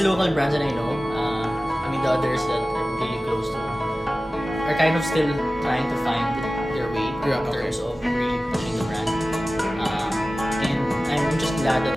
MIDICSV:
0, 0, Header, 1, 10, 480
1, 0, Start_track
1, 0, Key_signature, 3, "major"
1, 0, Tempo, 526316
1, 109, Time_signature, 4, 2, 24, 8
1, 10896, End_track
2, 0, Start_track
2, 0, Title_t, "Synth texture"
2, 0, Program_c, 0, 99
2, 0, Note_on_c, 0, 81, 96
2, 101, Note_on_c, 0, 85, 87
2, 119, Note_off_c, 0, 81, 0
2, 6825, Note_off_c, 0, 85, 0
2, 10896, End_track
3, 0, Start_track
3, 0, Title_t, "Synth drone"
3, 0, Program_c, 1, 95
3, 0, Note_on_c, 1, 76, 89
3, 97, Note_off_c, 1, 76, 0
3, 107, Note_on_c, 1, 64, 61
3, 108, Note_on_c, 1, 71, 61
3, 109, Note_on_c, 1, 73, 79
3, 110, Note_on_c, 1, 57, 67
3, 6791, Note_off_c, 1, 64, 0
3, 6792, Note_off_c, 1, 71, 0
3, 6792, Note_off_c, 1, 73, 0
3, 6793, Note_off_c, 1, 57, 0
3, 7792, Note_on_c, 1, 71, 76
3, 7793, Note_on_c, 1, 57, 77
3, 7793, Note_on_c, 1, 73, 85
3, 7795, Note_on_c, 1, 64, 70
3, 10896, Note_off_c, 1, 57, 0
3, 10896, Note_off_c, 1, 64, 0
3, 10896, Note_off_c, 1, 71, 0
3, 10896, Note_off_c, 1, 73, 0
3, 10896, End_track
4, 0, Start_track
4, 0, Title_t, "Kora"
4, 0, Program_c, 2, 46
4, 0, Note_on_c, 2, 52, 80
4, 0, Note_on_c, 2, 57, 94
4, 0, Note_on_c, 2, 61, 76
4, 0, Note_on_c, 2, 64, 74
4, 104, Note_off_c, 2, 57, 0
4, 108, Note_on_c, 2, 57, 75
4, 154, Note_off_c, 2, 52, 0
4, 343, Note_off_c, 2, 61, 0
4, 347, Note_on_c, 2, 61, 67
4, 583, Note_off_c, 2, 64, 0
4, 587, Note_on_c, 2, 64, 68
4, 821, Note_off_c, 2, 57, 0
4, 825, Note_on_c, 2, 57, 81
4, 1063, Note_off_c, 2, 64, 0
4, 1067, Note_on_c, 2, 64, 67
4, 1304, Note_off_c, 2, 61, 0
4, 1308, Note_on_c, 2, 61, 61
4, 1544, Note_off_c, 2, 64, 0
4, 1548, Note_on_c, 2, 64, 74
4, 1784, Note_off_c, 2, 61, 0
4, 1788, Note_on_c, 2, 61, 80
4, 2025, Note_off_c, 2, 57, 0
4, 2028, Note_on_c, 2, 57, 73
4, 2265, Note_off_c, 2, 61, 0
4, 2269, Note_on_c, 2, 61, 62
4, 2504, Note_off_c, 2, 64, 0
4, 2507, Note_on_c, 2, 64, 73
4, 2743, Note_off_c, 2, 57, 0
4, 2747, Note_on_c, 2, 57, 89
4, 2983, Note_off_c, 2, 64, 0
4, 2987, Note_on_c, 2, 64, 71
4, 3226, Note_off_c, 2, 61, 0
4, 3229, Note_on_c, 2, 61, 64
4, 3464, Note_off_c, 2, 64, 0
4, 3468, Note_on_c, 2, 64, 72
4, 3703, Note_off_c, 2, 61, 0
4, 3706, Note_on_c, 2, 61, 83
4, 3944, Note_off_c, 2, 57, 0
4, 3947, Note_on_c, 2, 57, 73
4, 4185, Note_off_c, 2, 61, 0
4, 4188, Note_on_c, 2, 61, 67
4, 4425, Note_off_c, 2, 64, 0
4, 4429, Note_on_c, 2, 64, 78
4, 4663, Note_off_c, 2, 57, 0
4, 4667, Note_on_c, 2, 57, 88
4, 4904, Note_off_c, 2, 64, 0
4, 4908, Note_on_c, 2, 64, 74
4, 5144, Note_off_c, 2, 61, 0
4, 5147, Note_on_c, 2, 61, 65
4, 5384, Note_off_c, 2, 64, 0
4, 5388, Note_on_c, 2, 64, 73
4, 5625, Note_off_c, 2, 61, 0
4, 5629, Note_on_c, 2, 61, 85
4, 5864, Note_off_c, 2, 57, 0
4, 5867, Note_on_c, 2, 57, 79
4, 6106, Note_off_c, 2, 61, 0
4, 6110, Note_on_c, 2, 61, 64
4, 6344, Note_off_c, 2, 64, 0
4, 6347, Note_on_c, 2, 64, 76
4, 6584, Note_off_c, 2, 57, 0
4, 6587, Note_on_c, 2, 57, 92
4, 7695, Note_off_c, 2, 61, 0
4, 7777, Note_off_c, 2, 64, 0
4, 7787, Note_off_c, 2, 57, 0
4, 7791, Note_on_c, 2, 57, 89
4, 8029, Note_on_c, 2, 61, 72
4, 8268, Note_on_c, 2, 64, 84
4, 8504, Note_off_c, 2, 57, 0
4, 8508, Note_on_c, 2, 57, 105
4, 8748, Note_off_c, 2, 64, 0
4, 8752, Note_on_c, 2, 64, 76
4, 8986, Note_off_c, 2, 61, 0
4, 8989, Note_on_c, 2, 61, 74
4, 9227, Note_off_c, 2, 64, 0
4, 9231, Note_on_c, 2, 64, 82
4, 9466, Note_off_c, 2, 61, 0
4, 9469, Note_on_c, 2, 61, 93
4, 9705, Note_off_c, 2, 57, 0
4, 9708, Note_on_c, 2, 57, 88
4, 9945, Note_off_c, 2, 61, 0
4, 9948, Note_on_c, 2, 61, 78
4, 10184, Note_off_c, 2, 64, 0
4, 10188, Note_on_c, 2, 64, 88
4, 10425, Note_off_c, 2, 57, 0
4, 10429, Note_on_c, 2, 57, 104
4, 10667, Note_off_c, 2, 64, 0
4, 10671, Note_on_c, 2, 64, 86
4, 10896, Note_off_c, 2, 57, 0
4, 10896, Note_off_c, 2, 61, 0
4, 10896, Note_off_c, 2, 64, 0
4, 10896, End_track
5, 0, Start_track
5, 0, Title_t, "Tine electric piano"
5, 0, Program_c, 3, 4
5, 0, Control_c, 3, 64, 127
5, 0, Note_on_c, 3, 57, 85
5, 0, Note_on_c, 3, 61, 78
5, 0, Note_on_c, 3, 64, 99
5, 87, Note_off_c, 3, 57, 0
5, 87, Note_on_c, 3, 57, 60
5, 105, Note_off_c, 3, 61, 0
5, 105, Note_on_c, 3, 61, 59
5, 121, Control_c, 3, 64, 0
5, 122, Note_off_c, 3, 64, 0
5, 123, Note_on_c, 3, 64, 65
5, 277, Control_c, 3, 64, 127
5, 3911, Note_off_c, 3, 57, 0
5, 3920, Note_off_c, 3, 61, 0
5, 3928, Note_off_c, 3, 64, 0
5, 3929, Note_on_c, 3, 57, 61
5, 3948, Note_on_c, 3, 61, 57
5, 3965, Note_on_c, 3, 64, 68
5, 6819, Note_off_c, 3, 57, 0
5, 6828, Note_off_c, 3, 61, 0
5, 6837, Note_off_c, 3, 64, 0
5, 7768, Note_on_c, 3, 57, 79
5, 7786, Note_on_c, 3, 61, 76
5, 7802, Control_c, 3, 64, 0
5, 7804, Note_on_c, 3, 64, 95
5, 7939, Control_c, 3, 64, 127
5, 8471, Note_off_c, 3, 57, 0
5, 8480, Note_off_c, 3, 61, 0
5, 8489, Note_off_c, 3, 64, 0
5, 8489, Note_on_c, 3, 57, 73
5, 8508, Note_on_c, 3, 61, 67
5, 8525, Note_on_c, 3, 64, 85
5, 9671, Note_off_c, 3, 57, 0
5, 9681, Note_off_c, 3, 61, 0
5, 9690, Note_off_c, 3, 64, 0
5, 9691, Note_on_c, 3, 57, 77
5, 9711, Note_on_c, 3, 61, 73
5, 9729, Note_on_c, 3, 64, 85
5, 10393, Note_off_c, 3, 57, 0
5, 10403, Note_off_c, 3, 61, 0
5, 10412, Note_off_c, 3, 64, 0
5, 10415, Note_on_c, 3, 57, 83
5, 10434, Note_on_c, 3, 61, 83
5, 10450, Note_on_c, 3, 64, 99
5, 10896, Note_off_c, 3, 57, 0
5, 10896, Note_off_c, 3, 61, 0
5, 10896, Note_off_c, 3, 64, 0
5, 10896, End_track
6, 0, Start_track
6, 0, Title_t, "Cello"
6, 0, Program_c, 4, 42
6, 3949, Note_on_c, 4, 61, 107
6, 4873, Note_off_c, 4, 61, 0
6, 4910, Note_on_c, 4, 59, 95
6, 5631, Note_on_c, 4, 61, 101
6, 5645, Note_off_c, 4, 59, 0
6, 6350, Note_off_c, 4, 61, 0
6, 7310, Note_on_c, 4, 59, 109
6, 7756, Note_off_c, 4, 59, 0
6, 8271, Note_on_c, 4, 57, 89
6, 8716, Note_off_c, 4, 57, 0
6, 8753, Note_on_c, 4, 55, 89
6, 8815, Note_on_c, 4, 57, 74
6, 8828, Note_off_c, 4, 55, 0
6, 8884, Note_on_c, 4, 55, 98
6, 8898, Note_off_c, 4, 57, 0
6, 9226, Note_off_c, 4, 55, 0
6, 9232, Note_on_c, 4, 57, 104
6, 9713, Note_on_c, 4, 59, 110
6, 9727, Note_off_c, 4, 57, 0
6, 10188, Note_off_c, 4, 59, 0
6, 10194, Note_on_c, 4, 57, 98
6, 10638, Note_off_c, 4, 57, 0
6, 10672, Note_on_c, 4, 61, 124
6, 10896, Note_off_c, 4, 61, 0
6, 10896, End_track
7, 0, Start_track
7, 0, Title_t, "Sub bass"
7, 0, Program_c, 5, 38
7, 7791, Note_on_c, 5, 33, 100
7, 7958, Note_off_c, 5, 33, 0
7, 8031, Note_on_c, 5, 28, 94
7, 8153, Note_on_c, 5, 33, 92
7, 8166, Note_off_c, 5, 28, 0
7, 8570, Note_off_c, 5, 33, 0
7, 8634, Note_on_c, 5, 33, 82
7, 8712, Note_off_c, 5, 33, 0
7, 9950, Note_on_c, 5, 28, 99
7, 10071, Note_on_c, 5, 33, 104
7, 10085, Note_off_c, 5, 28, 0
7, 10489, Note_off_c, 5, 33, 0
7, 10555, Note_on_c, 5, 33, 84
7, 10633, Note_off_c, 5, 33, 0
7, 10896, End_track
8, 0, Start_track
8, 0, Title_t, "Impact"
8, 0, Program_c, 6, 103
8, 108, Note_on_c, 6, 60, 60
8, 2028, Note_off_c, 6, 60, 0
8, 10896, End_track
9, 0, Start_track
9, 0, Title_t, "Darbuka"
9, 225, Note_on_c, 9, 63, 62
9, 316, Note_off_c, 9, 63, 0
9, 471, Note_on_c, 9, 62, 45
9, 562, Note_off_c, 9, 62, 0
9, 829, Note_on_c, 9, 62, 43
9, 921, Note_off_c, 9, 62, 0
9, 1194, Note_on_c, 9, 62, 30
9, 1285, Note_off_c, 9, 62, 0
9, 1312, Note_on_c, 9, 63, 67
9, 1403, Note_off_c, 9, 63, 0
9, 1433, Note_on_c, 9, 63, 54
9, 1524, Note_off_c, 9, 63, 0
9, 1672, Note_on_c, 9, 63, 65
9, 1764, Note_off_c, 9, 63, 0
9, 2157, Note_on_c, 9, 63, 63
9, 2248, Note_off_c, 9, 63, 0
9, 2401, Note_on_c, 9, 62, 48
9, 2492, Note_off_c, 9, 62, 0
9, 2745, Note_on_c, 9, 62, 48
9, 2836, Note_off_c, 9, 62, 0
9, 2878, Note_on_c, 9, 63, 34
9, 2970, Note_off_c, 9, 63, 0
9, 3356, Note_on_c, 9, 63, 53
9, 3359, Note_on_c, 9, 64, 77
9, 3447, Note_off_c, 9, 63, 0
9, 3451, Note_off_c, 9, 64, 0
9, 3711, Note_on_c, 9, 63, 72
9, 3802, Note_off_c, 9, 63, 0
9, 4078, Note_on_c, 9, 63, 61
9, 4169, Note_off_c, 9, 63, 0
9, 4317, Note_on_c, 9, 62, 40
9, 4408, Note_off_c, 9, 62, 0
9, 4672, Note_on_c, 9, 62, 40
9, 4763, Note_off_c, 9, 62, 0
9, 5033, Note_on_c, 9, 62, 29
9, 5124, Note_off_c, 9, 62, 0
9, 5150, Note_on_c, 9, 63, 76
9, 5241, Note_off_c, 9, 63, 0
9, 5275, Note_on_c, 9, 63, 50
9, 5366, Note_off_c, 9, 63, 0
9, 5520, Note_on_c, 9, 63, 73
9, 5611, Note_off_c, 9, 63, 0
9, 5998, Note_on_c, 9, 63, 57
9, 6090, Note_off_c, 9, 63, 0
9, 6236, Note_on_c, 9, 62, 45
9, 6327, Note_off_c, 9, 62, 0
9, 6593, Note_on_c, 9, 62, 43
9, 6684, Note_off_c, 9, 62, 0
9, 6719, Note_on_c, 9, 63, 30
9, 6810, Note_off_c, 9, 63, 0
9, 10896, End_track
10, 0, Start_track
10, 0, Title_t, "Drums"
10, 7791, Note_on_c, 9, 36, 111
10, 7792, Note_on_c, 9, 46, 57
10, 7792, Note_on_c, 9, 49, 101
10, 7793, Note_on_c, 9, 82, 32
10, 7882, Note_off_c, 9, 36, 0
10, 7883, Note_off_c, 9, 46, 0
10, 7883, Note_off_c, 9, 49, 0
10, 7884, Note_off_c, 9, 82, 0
10, 8031, Note_on_c, 9, 36, 107
10, 8031, Note_on_c, 9, 82, 74
10, 8122, Note_off_c, 9, 36, 0
10, 8122, Note_off_c, 9, 82, 0
10, 8157, Note_on_c, 9, 46, 44
10, 8158, Note_on_c, 9, 82, 45
10, 8248, Note_off_c, 9, 46, 0
10, 8249, Note_off_c, 9, 82, 0
10, 8272, Note_on_c, 9, 46, 58
10, 8272, Note_on_c, 9, 75, 78
10, 8273, Note_on_c, 9, 82, 33
10, 8363, Note_off_c, 9, 46, 0
10, 8363, Note_off_c, 9, 75, 0
10, 8364, Note_off_c, 9, 82, 0
10, 8397, Note_on_c, 9, 46, 34
10, 8488, Note_off_c, 9, 46, 0
10, 8510, Note_on_c, 9, 82, 77
10, 8601, Note_off_c, 9, 82, 0
10, 8635, Note_on_c, 9, 46, 47
10, 8635, Note_on_c, 9, 82, 46
10, 8726, Note_off_c, 9, 46, 0
10, 8727, Note_off_c, 9, 82, 0
10, 8749, Note_on_c, 9, 37, 81
10, 8749, Note_on_c, 9, 46, 61
10, 8750, Note_on_c, 9, 82, 33
10, 8840, Note_off_c, 9, 37, 0
10, 8840, Note_off_c, 9, 46, 0
10, 8841, Note_off_c, 9, 82, 0
10, 8988, Note_on_c, 9, 75, 81
10, 8989, Note_on_c, 9, 82, 78
10, 8990, Note_on_c, 9, 36, 102
10, 9079, Note_off_c, 9, 75, 0
10, 9080, Note_off_c, 9, 82, 0
10, 9081, Note_off_c, 9, 36, 0
10, 9113, Note_on_c, 9, 46, 47
10, 9114, Note_on_c, 9, 82, 45
10, 9204, Note_off_c, 9, 46, 0
10, 9205, Note_off_c, 9, 82, 0
10, 9227, Note_on_c, 9, 46, 59
10, 9228, Note_on_c, 9, 82, 34
10, 9318, Note_off_c, 9, 46, 0
10, 9319, Note_off_c, 9, 82, 0
10, 9468, Note_on_c, 9, 82, 69
10, 9559, Note_off_c, 9, 82, 0
10, 9591, Note_on_c, 9, 46, 41
10, 9592, Note_on_c, 9, 82, 40
10, 9683, Note_off_c, 9, 46, 0
10, 9683, Note_off_c, 9, 82, 0
10, 9707, Note_on_c, 9, 46, 55
10, 9707, Note_on_c, 9, 75, 78
10, 9708, Note_on_c, 9, 82, 36
10, 9710, Note_on_c, 9, 36, 118
10, 9798, Note_off_c, 9, 46, 0
10, 9798, Note_off_c, 9, 75, 0
10, 9799, Note_off_c, 9, 82, 0
10, 9801, Note_off_c, 9, 36, 0
10, 9948, Note_on_c, 9, 82, 83
10, 9950, Note_on_c, 9, 36, 101
10, 10040, Note_off_c, 9, 82, 0
10, 10041, Note_off_c, 9, 36, 0
10, 10075, Note_on_c, 9, 46, 47
10, 10075, Note_on_c, 9, 82, 47
10, 10166, Note_off_c, 9, 46, 0
10, 10167, Note_off_c, 9, 82, 0
10, 10189, Note_on_c, 9, 46, 53
10, 10190, Note_on_c, 9, 82, 33
10, 10281, Note_off_c, 9, 46, 0
10, 10281, Note_off_c, 9, 82, 0
10, 10315, Note_on_c, 9, 46, 34
10, 10406, Note_off_c, 9, 46, 0
10, 10428, Note_on_c, 9, 75, 79
10, 10429, Note_on_c, 9, 82, 84
10, 10519, Note_off_c, 9, 75, 0
10, 10520, Note_off_c, 9, 82, 0
10, 10556, Note_on_c, 9, 46, 44
10, 10557, Note_on_c, 9, 82, 46
10, 10647, Note_off_c, 9, 46, 0
10, 10648, Note_off_c, 9, 82, 0
10, 10670, Note_on_c, 9, 37, 91
10, 10670, Note_on_c, 9, 46, 59
10, 10670, Note_on_c, 9, 82, 36
10, 10761, Note_off_c, 9, 37, 0
10, 10761, Note_off_c, 9, 46, 0
10, 10762, Note_off_c, 9, 82, 0
10, 10896, End_track
0, 0, End_of_file